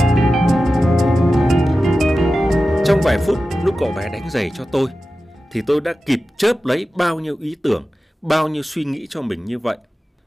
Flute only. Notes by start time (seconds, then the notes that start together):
Already playing: G#5
0.50 G5
0.74 G5
0.83 F5
1.26 F5
1.32 G5
2.01 D#5
2.25 F5
2.34 G5
2.50 D#5
3.51 G5
3.75 A#5
3.84 G#5
4.51 G5
4.76 G5
4.86 F5
5.26 F5
5.35 G5
6.01 E5
6.26 G5
6.35 E5
6.51 E5